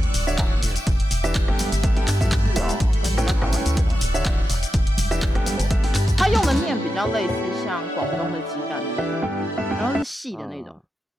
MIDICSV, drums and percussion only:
0, 0, Header, 1, 2, 480
1, 0, Start_track
1, 0, Tempo, 483871
1, 860, Time_signature, 4, 2, 24, 8
1, 9945, End_track
2, 0, Start_track
2, 0, Title_t, "Drums"
2, 30, Note_on_c, 9, 42, 35
2, 130, Note_off_c, 9, 42, 0
2, 141, Note_on_c, 9, 46, 108
2, 147, Note_on_c, 9, 54, 79
2, 147, Note_on_c, 9, 82, 79
2, 240, Note_off_c, 9, 46, 0
2, 246, Note_off_c, 9, 54, 0
2, 247, Note_off_c, 9, 82, 0
2, 273, Note_on_c, 9, 54, 49
2, 277, Note_on_c, 9, 82, 45
2, 372, Note_off_c, 9, 54, 0
2, 376, Note_off_c, 9, 82, 0
2, 380, Note_on_c, 9, 36, 119
2, 380, Note_on_c, 9, 39, 113
2, 381, Note_on_c, 9, 42, 74
2, 387, Note_on_c, 9, 82, 33
2, 479, Note_off_c, 9, 36, 0
2, 480, Note_off_c, 9, 39, 0
2, 480, Note_off_c, 9, 42, 0
2, 486, Note_off_c, 9, 82, 0
2, 621, Note_on_c, 9, 46, 106
2, 627, Note_on_c, 9, 82, 79
2, 628, Note_on_c, 9, 54, 83
2, 720, Note_off_c, 9, 46, 0
2, 726, Note_off_c, 9, 82, 0
2, 728, Note_off_c, 9, 54, 0
2, 750, Note_on_c, 9, 42, 35
2, 754, Note_on_c, 9, 54, 54
2, 757, Note_on_c, 9, 82, 43
2, 849, Note_off_c, 9, 42, 0
2, 853, Note_off_c, 9, 54, 0
2, 856, Note_off_c, 9, 82, 0
2, 860, Note_on_c, 9, 36, 114
2, 861, Note_on_c, 9, 42, 80
2, 867, Note_on_c, 9, 82, 36
2, 959, Note_off_c, 9, 36, 0
2, 960, Note_off_c, 9, 42, 0
2, 967, Note_off_c, 9, 82, 0
2, 990, Note_on_c, 9, 42, 52
2, 1089, Note_off_c, 9, 42, 0
2, 1100, Note_on_c, 9, 46, 99
2, 1107, Note_on_c, 9, 82, 82
2, 1108, Note_on_c, 9, 54, 85
2, 1200, Note_off_c, 9, 46, 0
2, 1206, Note_off_c, 9, 82, 0
2, 1207, Note_off_c, 9, 54, 0
2, 1227, Note_on_c, 9, 54, 53
2, 1230, Note_on_c, 9, 37, 67
2, 1236, Note_on_c, 9, 82, 44
2, 1326, Note_off_c, 9, 54, 0
2, 1329, Note_off_c, 9, 37, 0
2, 1336, Note_off_c, 9, 82, 0
2, 1340, Note_on_c, 9, 36, 117
2, 1340, Note_on_c, 9, 39, 113
2, 1340, Note_on_c, 9, 42, 78
2, 1344, Note_on_c, 9, 54, 38
2, 1347, Note_on_c, 9, 82, 34
2, 1439, Note_off_c, 9, 36, 0
2, 1439, Note_off_c, 9, 39, 0
2, 1440, Note_off_c, 9, 42, 0
2, 1443, Note_off_c, 9, 54, 0
2, 1446, Note_off_c, 9, 82, 0
2, 1470, Note_on_c, 9, 37, 82
2, 1569, Note_off_c, 9, 37, 0
2, 1576, Note_on_c, 9, 54, 88
2, 1580, Note_on_c, 9, 46, 92
2, 1587, Note_on_c, 9, 82, 77
2, 1592, Note_on_c, 9, 63, 68
2, 1676, Note_off_c, 9, 54, 0
2, 1679, Note_off_c, 9, 46, 0
2, 1686, Note_off_c, 9, 82, 0
2, 1691, Note_off_c, 9, 63, 0
2, 1710, Note_on_c, 9, 42, 49
2, 1710, Note_on_c, 9, 54, 53
2, 1717, Note_on_c, 9, 82, 45
2, 1809, Note_off_c, 9, 42, 0
2, 1809, Note_off_c, 9, 54, 0
2, 1816, Note_off_c, 9, 82, 0
2, 1820, Note_on_c, 9, 36, 124
2, 1820, Note_on_c, 9, 42, 79
2, 1822, Note_on_c, 9, 54, 34
2, 1827, Note_on_c, 9, 82, 34
2, 1919, Note_off_c, 9, 36, 0
2, 1919, Note_off_c, 9, 42, 0
2, 1922, Note_off_c, 9, 54, 0
2, 1926, Note_off_c, 9, 82, 0
2, 1950, Note_on_c, 9, 42, 37
2, 2049, Note_off_c, 9, 42, 0
2, 2060, Note_on_c, 9, 39, 62
2, 2060, Note_on_c, 9, 46, 105
2, 2064, Note_on_c, 9, 54, 83
2, 2067, Note_on_c, 9, 82, 89
2, 2159, Note_off_c, 9, 39, 0
2, 2160, Note_off_c, 9, 46, 0
2, 2163, Note_off_c, 9, 54, 0
2, 2166, Note_off_c, 9, 82, 0
2, 2190, Note_on_c, 9, 36, 59
2, 2190, Note_on_c, 9, 54, 53
2, 2196, Note_on_c, 9, 82, 46
2, 2289, Note_off_c, 9, 36, 0
2, 2289, Note_off_c, 9, 54, 0
2, 2296, Note_off_c, 9, 82, 0
2, 2300, Note_on_c, 9, 36, 115
2, 2300, Note_on_c, 9, 39, 114
2, 2300, Note_on_c, 9, 42, 77
2, 2307, Note_on_c, 9, 82, 36
2, 2399, Note_off_c, 9, 36, 0
2, 2399, Note_off_c, 9, 39, 0
2, 2399, Note_off_c, 9, 42, 0
2, 2406, Note_off_c, 9, 82, 0
2, 2434, Note_on_c, 9, 63, 57
2, 2533, Note_off_c, 9, 63, 0
2, 2538, Note_on_c, 9, 54, 83
2, 2540, Note_on_c, 9, 46, 105
2, 2546, Note_on_c, 9, 63, 85
2, 2546, Note_on_c, 9, 82, 86
2, 2638, Note_off_c, 9, 54, 0
2, 2639, Note_off_c, 9, 46, 0
2, 2645, Note_off_c, 9, 63, 0
2, 2645, Note_off_c, 9, 82, 0
2, 2664, Note_on_c, 9, 54, 50
2, 2670, Note_on_c, 9, 42, 34
2, 2676, Note_on_c, 9, 82, 45
2, 2763, Note_off_c, 9, 54, 0
2, 2769, Note_off_c, 9, 42, 0
2, 2776, Note_off_c, 9, 82, 0
2, 2780, Note_on_c, 9, 36, 118
2, 2780, Note_on_c, 9, 42, 84
2, 2786, Note_on_c, 9, 82, 34
2, 2879, Note_off_c, 9, 36, 0
2, 2879, Note_off_c, 9, 42, 0
2, 2886, Note_off_c, 9, 82, 0
2, 2909, Note_on_c, 9, 42, 53
2, 3009, Note_off_c, 9, 42, 0
2, 3020, Note_on_c, 9, 46, 106
2, 3023, Note_on_c, 9, 63, 86
2, 3026, Note_on_c, 9, 82, 83
2, 3027, Note_on_c, 9, 54, 88
2, 3119, Note_off_c, 9, 46, 0
2, 3123, Note_off_c, 9, 63, 0
2, 3125, Note_off_c, 9, 82, 0
2, 3126, Note_off_c, 9, 54, 0
2, 3150, Note_on_c, 9, 37, 65
2, 3153, Note_on_c, 9, 54, 45
2, 3156, Note_on_c, 9, 82, 46
2, 3249, Note_off_c, 9, 37, 0
2, 3252, Note_off_c, 9, 54, 0
2, 3255, Note_off_c, 9, 82, 0
2, 3259, Note_on_c, 9, 39, 114
2, 3260, Note_on_c, 9, 36, 114
2, 3260, Note_on_c, 9, 42, 80
2, 3260, Note_on_c, 9, 54, 35
2, 3266, Note_on_c, 9, 82, 36
2, 3359, Note_off_c, 9, 36, 0
2, 3359, Note_off_c, 9, 39, 0
2, 3359, Note_off_c, 9, 42, 0
2, 3360, Note_off_c, 9, 54, 0
2, 3365, Note_off_c, 9, 82, 0
2, 3389, Note_on_c, 9, 37, 83
2, 3489, Note_off_c, 9, 37, 0
2, 3497, Note_on_c, 9, 54, 93
2, 3498, Note_on_c, 9, 63, 65
2, 3500, Note_on_c, 9, 46, 96
2, 3506, Note_on_c, 9, 82, 77
2, 3596, Note_off_c, 9, 54, 0
2, 3597, Note_off_c, 9, 63, 0
2, 3599, Note_off_c, 9, 46, 0
2, 3606, Note_off_c, 9, 82, 0
2, 3625, Note_on_c, 9, 54, 56
2, 3630, Note_on_c, 9, 42, 54
2, 3636, Note_on_c, 9, 82, 46
2, 3724, Note_off_c, 9, 54, 0
2, 3729, Note_off_c, 9, 42, 0
2, 3734, Note_on_c, 9, 63, 89
2, 3735, Note_off_c, 9, 82, 0
2, 3740, Note_on_c, 9, 36, 113
2, 3740, Note_on_c, 9, 42, 84
2, 3740, Note_on_c, 9, 54, 38
2, 3747, Note_on_c, 9, 82, 37
2, 3834, Note_off_c, 9, 63, 0
2, 3839, Note_off_c, 9, 36, 0
2, 3839, Note_off_c, 9, 54, 0
2, 3840, Note_off_c, 9, 42, 0
2, 3846, Note_off_c, 9, 82, 0
2, 3870, Note_on_c, 9, 42, 38
2, 3970, Note_off_c, 9, 42, 0
2, 3977, Note_on_c, 9, 54, 92
2, 3981, Note_on_c, 9, 46, 106
2, 3987, Note_on_c, 9, 82, 88
2, 4076, Note_off_c, 9, 54, 0
2, 4080, Note_off_c, 9, 46, 0
2, 4086, Note_off_c, 9, 82, 0
2, 4111, Note_on_c, 9, 54, 47
2, 4117, Note_on_c, 9, 82, 46
2, 4211, Note_off_c, 9, 54, 0
2, 4216, Note_off_c, 9, 82, 0
2, 4220, Note_on_c, 9, 36, 109
2, 4220, Note_on_c, 9, 39, 114
2, 4221, Note_on_c, 9, 42, 80
2, 4227, Note_on_c, 9, 82, 36
2, 4319, Note_off_c, 9, 36, 0
2, 4319, Note_off_c, 9, 39, 0
2, 4320, Note_off_c, 9, 42, 0
2, 4326, Note_off_c, 9, 82, 0
2, 4460, Note_on_c, 9, 46, 104
2, 4461, Note_on_c, 9, 54, 83
2, 4467, Note_on_c, 9, 82, 85
2, 4559, Note_off_c, 9, 46, 0
2, 4560, Note_off_c, 9, 54, 0
2, 4566, Note_off_c, 9, 82, 0
2, 4590, Note_on_c, 9, 42, 38
2, 4592, Note_on_c, 9, 54, 51
2, 4597, Note_on_c, 9, 82, 47
2, 4690, Note_off_c, 9, 42, 0
2, 4691, Note_off_c, 9, 54, 0
2, 4696, Note_off_c, 9, 82, 0
2, 4696, Note_on_c, 9, 54, 39
2, 4700, Note_on_c, 9, 36, 115
2, 4700, Note_on_c, 9, 42, 90
2, 4707, Note_on_c, 9, 82, 36
2, 4795, Note_off_c, 9, 54, 0
2, 4799, Note_off_c, 9, 36, 0
2, 4800, Note_off_c, 9, 42, 0
2, 4806, Note_off_c, 9, 82, 0
2, 4830, Note_on_c, 9, 42, 54
2, 4929, Note_off_c, 9, 42, 0
2, 4934, Note_on_c, 9, 63, 83
2, 4940, Note_on_c, 9, 46, 105
2, 4943, Note_on_c, 9, 54, 87
2, 4947, Note_on_c, 9, 82, 84
2, 5034, Note_off_c, 9, 63, 0
2, 5039, Note_off_c, 9, 46, 0
2, 5042, Note_off_c, 9, 54, 0
2, 5046, Note_off_c, 9, 82, 0
2, 5070, Note_on_c, 9, 37, 68
2, 5070, Note_on_c, 9, 54, 54
2, 5076, Note_on_c, 9, 82, 45
2, 5169, Note_off_c, 9, 37, 0
2, 5169, Note_off_c, 9, 54, 0
2, 5176, Note_off_c, 9, 82, 0
2, 5180, Note_on_c, 9, 36, 118
2, 5180, Note_on_c, 9, 39, 123
2, 5180, Note_on_c, 9, 42, 85
2, 5187, Note_on_c, 9, 82, 34
2, 5279, Note_off_c, 9, 36, 0
2, 5279, Note_off_c, 9, 39, 0
2, 5280, Note_off_c, 9, 42, 0
2, 5286, Note_off_c, 9, 82, 0
2, 5310, Note_on_c, 9, 37, 80
2, 5310, Note_on_c, 9, 42, 39
2, 5409, Note_off_c, 9, 37, 0
2, 5409, Note_off_c, 9, 42, 0
2, 5420, Note_on_c, 9, 63, 74
2, 5421, Note_on_c, 9, 46, 90
2, 5423, Note_on_c, 9, 54, 94
2, 5427, Note_on_c, 9, 82, 76
2, 5519, Note_off_c, 9, 63, 0
2, 5520, Note_off_c, 9, 46, 0
2, 5522, Note_off_c, 9, 54, 0
2, 5526, Note_off_c, 9, 82, 0
2, 5550, Note_on_c, 9, 42, 55
2, 5553, Note_on_c, 9, 54, 47
2, 5556, Note_on_c, 9, 82, 46
2, 5649, Note_off_c, 9, 42, 0
2, 5653, Note_off_c, 9, 54, 0
2, 5656, Note_off_c, 9, 82, 0
2, 5659, Note_on_c, 9, 36, 121
2, 5660, Note_on_c, 9, 42, 84
2, 5667, Note_on_c, 9, 82, 36
2, 5759, Note_off_c, 9, 36, 0
2, 5760, Note_off_c, 9, 42, 0
2, 5766, Note_off_c, 9, 82, 0
2, 5790, Note_on_c, 9, 46, 62
2, 5889, Note_off_c, 9, 46, 0
2, 5900, Note_on_c, 9, 39, 66
2, 5900, Note_on_c, 9, 46, 107
2, 5902, Note_on_c, 9, 54, 83
2, 5906, Note_on_c, 9, 82, 86
2, 5999, Note_off_c, 9, 39, 0
2, 5999, Note_off_c, 9, 46, 0
2, 6001, Note_off_c, 9, 54, 0
2, 6006, Note_off_c, 9, 82, 0
2, 6029, Note_on_c, 9, 36, 59
2, 6030, Note_on_c, 9, 42, 39
2, 6033, Note_on_c, 9, 54, 55
2, 6036, Note_on_c, 9, 82, 46
2, 6128, Note_off_c, 9, 36, 0
2, 6129, Note_off_c, 9, 42, 0
2, 6132, Note_off_c, 9, 54, 0
2, 6135, Note_off_c, 9, 82, 0
2, 6138, Note_on_c, 9, 54, 37
2, 6140, Note_on_c, 9, 38, 67
2, 6140, Note_on_c, 9, 39, 119
2, 6140, Note_on_c, 9, 42, 85
2, 6147, Note_on_c, 9, 82, 35
2, 6238, Note_off_c, 9, 54, 0
2, 6239, Note_off_c, 9, 38, 0
2, 6239, Note_off_c, 9, 39, 0
2, 6239, Note_off_c, 9, 42, 0
2, 6246, Note_off_c, 9, 82, 0
2, 6266, Note_on_c, 9, 63, 61
2, 6300, Note_on_c, 9, 38, 88
2, 6365, Note_off_c, 9, 63, 0
2, 6380, Note_on_c, 9, 46, 104
2, 6380, Note_on_c, 9, 63, 94
2, 6386, Note_on_c, 9, 54, 92
2, 6386, Note_on_c, 9, 82, 81
2, 6399, Note_off_c, 9, 38, 0
2, 6460, Note_on_c, 9, 38, 104
2, 6479, Note_off_c, 9, 46, 0
2, 6479, Note_off_c, 9, 63, 0
2, 6485, Note_off_c, 9, 54, 0
2, 6485, Note_off_c, 9, 82, 0
2, 6505, Note_on_c, 9, 54, 53
2, 6510, Note_on_c, 9, 42, 40
2, 6516, Note_on_c, 9, 82, 44
2, 6559, Note_off_c, 9, 38, 0
2, 6604, Note_off_c, 9, 54, 0
2, 6609, Note_off_c, 9, 42, 0
2, 6615, Note_off_c, 9, 82, 0
2, 9945, End_track
0, 0, End_of_file